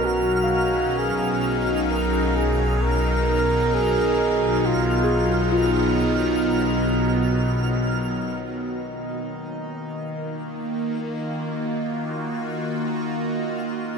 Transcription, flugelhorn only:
0.05 1.00 F#4 loud
0.98 1.64 G#4 loud
1.89 2.37 A#4 medium
2.35 2.83 G#4 medium
2.82 3.76 A#4 medium
3.74 4.68 G#4 medium
4.66 5.59 F4 medium
5.60 7.91 D#4 medium

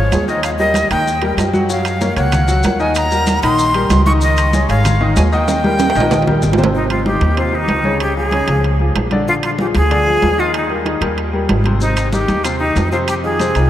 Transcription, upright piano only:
0.12 0.25 G#3 medium
0.12 0.25 G#4 medium
0.12 0.25 C#5 medium
0.28 0.54 D#3 medium
0.28 0.54 D#4 medium
0.28 0.54 D#5 medium
0.60 0.85 G3 medium
0.60 0.86 G4 medium
0.60 0.86 A#4 medium
0.91 1.16 D#3 medium
0.91 1.17 D#4 medium
0.91 1.17 D#5 medium
1.22 1.48 G3 medium
1.22 1.48 G4 medium
1.22 1.48 A#4 medium
1.53 1.66 F#3 medium
1.53 1.67 F#4 medium
1.53 1.67 F#5 medium
1.69 1.95 F#3 medium
1.69 1.96 F#4 medium
1.69 1.96 C#5 medium
2.01 2.14 A#3 medium
2.01 2.14 A#4 medium
2.01 2.14 C#5 medium
2.17 2.43 A#3 medium
2.17 2.43 A#4 medium
2.17 2.43 C#5 medium
2.48 2.61 F#3 medium
2.48 2.61 F#4 medium
2.48 2.61 F#5 loud
2.64 2.77 A#3 medium
2.64 2.77 A#4 medium
2.64 2.78 C#5 medium
2.80 3.06 D#3 medium
2.80 3.06 D#4 medium
2.80 3.06 D#5 medium
3.12 3.37 G3 medium
3.12 3.38 G4 medium
3.12 3.38 A#4 medium
3.43 3.69 D#3 loud
3.43 3.69 D#4 medium
3.43 3.69 D#5 medium
3.75 4.01 G3 medium
3.75 4.01 G4 medium
3.75 4.01 A#4 medium
4.07 4.19 D#3 medium
4.07 4.19 D#4 medium
4.07 4.20 D#5 medium
4.23 4.48 D#3 medium
4.23 4.48 D#4 medium
4.23 4.48 D#5 medium
4.54 4.67 G#3 medium
4.54 4.67 G#4 medium
4.54 4.67 C#5 medium
4.70 4.95 G#3 medium
4.70 4.95 G#4 medium
4.70 4.96 C#5 medium
5.01 5.14 D#3 medium
5.01 5.14 D#4 medium
5.01 5.14 D#5 medium
5.16 5.29 G#3 medium
5.16 5.29 G#4 medium
5.16 5.29 C#5 medium
5.32 5.58 D#3 medium
5.32 5.58 D#4 loud
5.32 5.58 D#5 loud
5.64 5.90 G3 medium
5.64 5.90 G4 medium
5.64 5.90 A#4 medium
5.96 6.21 D#3 loud
5.96 6.22 D#4 medium
5.96 6.22 D#5 loud
6.27 6.53 G3 medium
6.27 6.53 G4 medium
6.27 6.53 A#4 medium
6.58 6.71 C3 medium
6.58 6.71 C4 medium
6.58 6.71 C5 medium
6.73 7.00 C3 medium
6.73 7.00 C4 medium
6.73 7.00 C5 medium
7.05 7.31 D#3 medium
7.05 7.31 D#4 medium
7.05 7.32 G4 medium
7.37 7.50 C3 medium
7.37 7.50 C4 medium
7.37 7.51 C5 medium
7.52 7.79 D#3 medium
7.52 7.79 D#4 medium
7.52 7.79 G4 medium
7.85 8.11 C#3 medium
7.85 8.11 C#4 medium
7.85 8.11 C#5 medium
8.16 8.29 F3 medium
8.16 8.30 F4 medium
8.16 8.30 G#4 medium
8.32 8.45 C#3 medium
8.32 8.46 C#4 medium
8.32 8.46 C#5 medium
8.48 8.74 F3 medium
8.48 8.75 F4 medium
8.48 8.75 G#4 medium
8.80 9.06 F3 medium
8.80 9.06 F4 medium
8.80 9.06 G#4 medium
9.12 9.25 D3 medium
9.12 9.25 D4 medium
9.12 9.25 D5 medium
9.28 9.54 D3 medium
9.28 9.54 D4 medium
9.28 9.54 D5 medium
9.59 9.85 F3 medium
9.59 9.85 F4 medium
9.59 9.86 G#4 medium
9.91 10.04 D3 medium
9.91 10.04 D4 medium
9.91 10.04 D5 medium
10.07 10.33 F3 medium
10.07 10.33 F4 medium
10.07 10.33 G#4 medium
10.38 10.64 D#3 medium
10.38 10.64 D#4 medium
10.38 10.64 D#5 medium
10.70 10.83 G3 medium
10.70 10.83 G4 medium
10.70 10.83 A#4 medium
10.85 10.99 D#3 medium
10.85 10.99 D#4 medium
10.85 10.99 D#5 medium
11.02 11.28 G3 medium
11.02 11.28 G4 medium
11.02 11.28 A#4 medium
11.33 11.59 G3 medium
11.33 11.60 G4 medium
11.33 11.60 A#4 medium
11.66 11.79 C3 medium
11.66 11.79 C4 medium
11.66 11.79 C5 medium
11.81 12.07 C3 medium
11.81 12.07 C4 medium
11.81 12.08 C5 medium
12.13 12.39 D#3 medium
12.13 12.39 D#4 medium
12.13 12.39 G4 medium
12.45 12.58 C3 medium
12.45 12.58 C4 medium
12.45 12.58 C5 medium
12.60 12.86 D#3 medium
12.60 12.87 D#4 medium
12.60 12.87 G4 medium
12.92 13.18 C3 medium
12.92 13.18 C4 medium
12.92 13.19 C5 medium
13.24 13.37 D#3 medium
13.24 13.37 D#4 medium
13.24 13.37 F4 medium
13.40 13.53 C3 medium
13.40 13.53 C4 medium
13.40 13.53 C5 medium
13.56 13.70 D#3 medium
13.56 13.70 D#4 medium
13.56 13.70 F4 medium

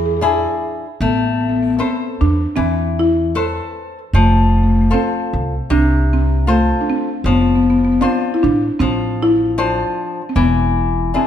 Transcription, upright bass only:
0.00 0.45 E2 medium
1.00 1.79 A1 medium
2.21 2.45 E2 medium
2.57 3.59 E2 medium
4.13 4.91 F1 medium
5.33 5.57 C2 medium
5.70 6.71 C2 medium
7.24 8.02 F1 medium
8.44 8.67 A1 medium
8.80 9.82 A1 medium
10.36 11.15 E1 medium

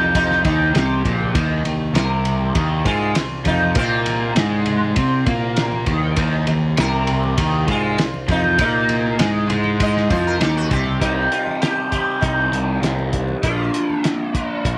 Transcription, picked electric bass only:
0.00 0.41 F2 medium
0.45 0.73 D#2 loud
0.74 1.02 C2 medium
1.05 1.33 A#1 medium
1.35 1.63 D#2 loud
1.65 1.93 D#2 medium
1.94 2.51 C2 medium
2.55 2.83 D#2 medium
2.85 3.13 G#2 loud
3.46 3.74 F2 loud
3.76 4.32 A#2 medium
4.36 4.92 G#2 loud
4.96 5.25 C3 medium
5.26 5.83 A#2 loud
5.86 6.15 D#2 medium
6.16 6.45 D#2 loud
6.48 6.76 D#2 medium
6.78 7.34 C2 loud
7.38 7.66 D#2 loud
7.68 7.96 G#2 loud
8.28 8.56 F2 loud
8.58 9.15 A#2 medium
9.19 9.47 G#2 medium
9.50 10.06 G#2 medium
10.10 10.38 F2 loud
10.40 10.68 D#2 medium
10.71 10.99 C2 loud
11.01 11.27 C2 medium
12.22 12.48 C2 medium
12.51 12.78 C2 loud
12.82 13.34 C2 medium
13.43 13.69 A#1 medium
14.65 14.78 A#1 medium

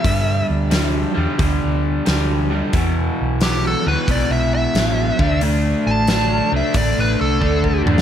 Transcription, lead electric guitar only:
0.00 0.46 E5 medium
3.43 3.63 G4 medium
3.67 3.87 A4 medium
3.88 4.08 B4 medium
4.11 4.31 D5 medium
4.32 4.53 E5 medium
4.54 5.40 E5 medium
5.87 6.51 A5 loud
6.56 6.76 E5 medium
6.77 6.97 D5 medium
7.00 7.20 B4 medium
7.21 7.85 A4 medium

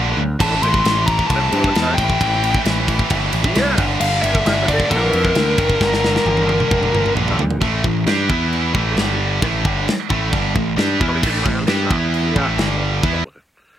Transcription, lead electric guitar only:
0.41 0.63 A5 loud
0.63 1.06 C6 loud
1.06 1.27 A#5 loud
1.27 1.98 A5 loud
1.95 2.60 G5 medium
4.01 4.22 F5 loud
4.22 4.69 E5 loud
4.69 4.92 D5 loud
4.90 7.13 A#4 loud

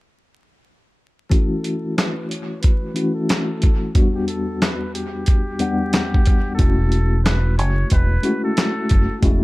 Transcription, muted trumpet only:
1.32 1.94 A4 loud
1.97 2.27 B4 medium
2.29 2.59 C#5 medium
2.62 3.12 B4 medium
3.14 3.90 A4 medium
4.15 4.27 G4 medium
4.28 4.58 A4 medium
4.63 4.92 B4 medium
4.94 6.54 G4 medium
6.55 7.19 A4 loud
7.25 7.55 B4 medium
7.58 7.88 C#5 medium
7.93 8.42 B4 medium
8.44 9.19 A4 medium

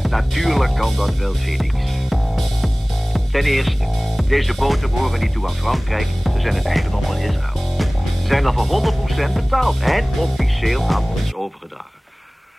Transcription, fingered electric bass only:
0.05 0.40 C2 medium
0.44 0.79 C2 medium
0.82 1.18 C2 medium
1.34 1.69 C2 medium
1.73 2.08 C2 medium
2.12 2.47 A1 medium
2.51 2.86 A1 medium
2.89 3.24 A1 medium
3.41 3.76 A1 medium
3.80 4.15 A1 medium
4.19 4.54 F1 medium
4.58 4.93 F1 medium
4.96 5.31 F1 medium
5.48 5.83 F1 medium
5.87 6.22 F1 medium
6.26 6.61 F1 medium
6.65 7.00 F1 medium
7.03 7.38 F1 medium
7.55 7.90 F1 medium
7.94 8.29 F1 medium
8.33 8.68 C2 medium
8.72 9.07 C2 medium
9.10 9.45 C2 medium
9.62 9.97 C2 medium
10.01 10.36 C2 loud
10.39 10.75 A1 medium
10.79 11.13 A1 medium
11.17 11.33 A1 medium

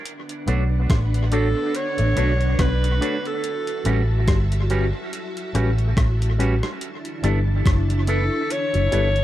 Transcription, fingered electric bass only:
0.48 0.87 B1 loud
0.90 1.53 A1 medium
1.99 2.16 A1 medium
2.18 2.56 B1 medium
2.59 2.98 B1 medium
3.86 4.25 A1 loud
4.28 4.90 G1 medium
5.55 5.94 A1 medium
5.97 6.59 A1 loud
7.24 7.62 G1 loud
7.66 8.28 F#1 medium
8.75 8.91 F#1 medium
8.93 9.23 G1 medium

